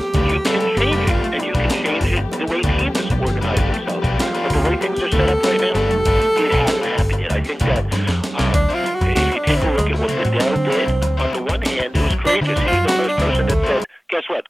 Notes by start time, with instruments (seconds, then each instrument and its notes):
Already playing: string section F3 A3 B3 G4, tenor saxophone G4
0.14 fingered electric bass D2, overdriven electric guitar A3 D4 F4 B4, kick, closed hi-hat, muted conga, low conga
0.29 muted overdriven electric guitar stroke, closed hi-hat
0.45 overdriven electric guitar A3 D4 F4 B4, tenor saxophone A4, snare, closed hi-hat, high conga
0.60 closed hi-hat
0.76 fingered electric bass G1, tenor saxophone G4, muted overdriven electric guitar stroke, snare, closed hi-hat, high conga
0.91 fingered electric bass F1, overdriven electric guitar A3 D4 F4 B4, closed hi-hat, high conga
1.06 fingered electric bass G1, overdriven electric guitar A3 D4 F4 B4, tenor saxophone F4, kick, closed hi-hat, muted conga
1.23 muted overdriven electric guitar stroke, closed hi-hat
1.38 tenor saxophone D4, muted overdriven electric guitar stroke, closed hi-hat, muted conga
1.54 fingered electric bass B1, overdriven electric guitar A3 D4 F4 B4, kick, closed hi-hat
1.69 muted overdriven electric guitar stroke, snare, closed hi-hat, high conga
1.85 overdriven electric guitar A3 D4 F4 B4, closed hi-hat
2.01 fingered electric bass G1, muted overdriven electric guitar stroke, kick, open hi-hat
2.16 muted overdriven electric guitar stroke, closed hi-hat
2.32 muted overdriven electric guitar stroke, closed hi-hat, muted conga
2.47 muted fingered electric bass stroke, snare, closed hi-hat
2.63 fingered electric bass D2, overdriven electric guitar A3 D4 F4 B4, kick, closed hi-hat, muted conga, low conga
2.79 muted overdriven electric guitar stroke, closed hi-hat
2.95 muted overdriven electric guitar stroke, snare, closed hi-hat, high conga
3.10 fingered electric bass B1, muted overdriven electric guitar stroke, kick, closed hi-hat
3.26 fingered electric bass G1, snare, closed hi-hat, high conga
3.41 fingered electric bass F1, overdriven electric guitar A3 D4 F4 B4, closed hi-hat, high conga
3.57 fingered electric bass G1, overdriven electric guitar A3 D4 F4 B4, kick, closed hi-hat, muted conga
3.72 muted overdriven electric guitar stroke, closed hi-hat
3.87 muted overdriven electric guitar stroke, closed hi-hat, muted conga
4.02 fingered electric bass B1, overdriven electric guitar A3 D4 F4 B4, kick, closed hi-hat
4.19 tenor saxophone F4, muted overdriven electric guitar stroke, snare, closed hi-hat, high conga
4.34 overdriven electric guitar A3 D4 F4 B4, closed hi-hat
4.49 fingered electric bass D2, muted overdriven electric guitar stroke, kick, open hi-hat
4.65 muted overdriven electric guitar stroke, closed hi-hat
4.81 tenor saxophone G4, muted overdriven electric guitar stroke, closed hi-hat, muted conga
4.96 muted fingered electric bass stroke, snare, closed hi-hat
5.12 fingered electric bass D2, overdriven electric guitar A3 D4 F4 B4, tenor saxophone A4, kick, closed hi-hat, low conga
5.28 muted overdriven electric guitar stroke, closed hi-hat
5.43 muted overdriven electric guitar stroke, snare, closed hi-hat, high conga
5.59 muted overdriven electric guitar stroke, closed hi-hat
5.74 fingered electric bass G1, overdriven electric guitar A3 D4 F4 B4, tenor saxophone A4, snare, closed hi-hat, high conga
5.90 fingered electric bass F1, muted overdriven electric guitar stroke, closed hi-hat, high conga
6.05 fingered electric bass G1, overdriven electric guitar A3 D4 F4 B4, kick, closed hi-hat, muted conga
6.20 muted overdriven electric guitar stroke, closed hi-hat
6.36 muted overdriven electric guitar stroke, closed hi-hat, muted conga
6.51 fingered electric bass B1, overdriven electric guitar A3 D4 F4 B4, kick, closed hi-hat
6.66 muted overdriven electric guitar stroke, snare, closed hi-hat, high conga
6.81 overdriven electric guitar A3 D4 F4 B4, closed hi-hat
6.97 fingered electric bass G1, muted overdriven electric guitar stroke, kick, open hi-hat
7.13 muted overdriven electric guitar stroke, closed hi-hat
7.30 fingered electric bass D2, muted overdriven electric guitar stroke, closed hi-hat, muted conga
7.44 snare, closed hi-hat
7.60 fingered electric bass B1, overdriven electric guitar A3 D4 F4 B4, kick, closed hi-hat, muted conga, low conga
7.76 fingered electric bass G1, muted overdriven electric guitar stroke, closed hi-hat
7.91 fingered electric bass G2, muted overdriven electric guitar stroke, snare, closed hi-hat, high conga
8.07 fingered electric bass F2, muted overdriven electric guitar stroke, snare, closed hi-hat
8.23 snare, closed hi-hat, high conga
8.38 fingered electric bass C2, overdriven electric guitar A3 D4 F4 B4, snare, closed hi-hat, high conga
8.54 fingered electric bass D2, tenor saxophone D4, muted overdriven electric guitar stroke, kick, closed hi-hat, muted conga
8.69 overdriven electric guitar F#3 C4 E4 C5, closed hi-hat
8.74 tenor saxophone F4
8.84 muted overdriven electric guitar stroke, closed hi-hat, muted conga
8.95 tenor saxophone F#4
9.01 fingered electric bass F#2, muted overdriven electric guitar stroke, kick, closed hi-hat
9.15 fingered electric bass D2, tenor saxophone F#4, snare, closed hi-hat, high conga
9.32 muted overdriven electric guitar stroke, closed hi-hat
9.36 tenor saxophone D4
9.47 fingered electric bass D3, overdriven electric guitar F#3 C4 E4 B4, kick, open hi-hat
9.57 tenor saxophone C4
9.61 muted overdriven electric guitar stroke, kick, closed hi-hat
9.77 fingered electric bass D2, tenor saxophone G#3, muted overdriven electric guitar stroke, closed hi-hat, muted conga
9.94 muted overdriven electric guitar stroke, snare
9.98 tenor saxophone A3
10.08 overdriven electric guitar F#3 C4 E4 C5, closed hi-hat, low conga
10.18 tenor saxophone C4
10.24 fingered electric bass A2, muted overdriven electric guitar stroke, closed hi-hat
10.39 muted overdriven electric guitar stroke, snare, closed hi-hat, high conga
10.56 fingered electric bass D3, closed hi-hat
10.70 overdriven electric guitar F#3 C4 E4 B4, snare, closed hi-hat
10.86 fingered electric bass C2, muted overdriven electric guitar stroke, closed hi-hat, high conga
11.02 fingered electric bass D2, muted overdriven electric guitar stroke, closed hi-hat, muted conga
11.17 overdriven electric guitar F#3 C4 E4 C5, closed hi-hat
11.32 muted overdriven electric guitar stroke, closed hi-hat, muted conga
11.49 muted overdriven electric guitar stroke, muted fingered electric bass stroke, kick, closed hi-hat
11.63 snare, closed hi-hat, high conga
11.79 muted overdriven electric guitar stroke, muted fingered electric bass stroke, closed hi-hat
11.95 fingered electric bass D2, overdriven electric guitar F#3 C4 E4 B4, kick, open hi-hat
12.10 muted overdriven electric guitar stroke, kick, closed hi-hat
12.25 tenor saxophone D4, muted overdriven electric guitar stroke, muted fingered electric bass stroke, closed hi-hat, muted conga
12.41 fingered electric bass D3, muted overdriven electric guitar stroke, snare
12.47 tenor saxophone D4
12.56 overdriven electric guitar F#3 C4 E4 C5, kick, closed hi-hat, muted conga, low conga
12.67 tenor saxophone F4
12.72 fingered electric bass F#2, muted overdriven electric guitar stroke, closed hi-hat
12.87 tenor saxophone F#4, muted overdriven electric guitar stroke, snare, closed hi-hat, high conga
13.04 closed hi-hat
13.09 tenor saxophone D4
13.18 fingered electric bass D2, overdriven electric guitar F#3 C4 E4 B4, snare, closed hi-hat
13.30 fingered electric bass C2, tenor saxophone C4, muted overdriven electric guitar stroke, high conga
13.35 closed hi-hat
13.49 fingered electric bass D2, tenor saxophone A3, muted overdriven electric guitar stroke, kick, closed hi-hat, muted conga
13.63 overdriven electric guitar F#3 C4 E4 C5, closed hi-hat
13.70 tenor saxophone G#3
13.79 muted overdriven electric guitar stroke, muted conga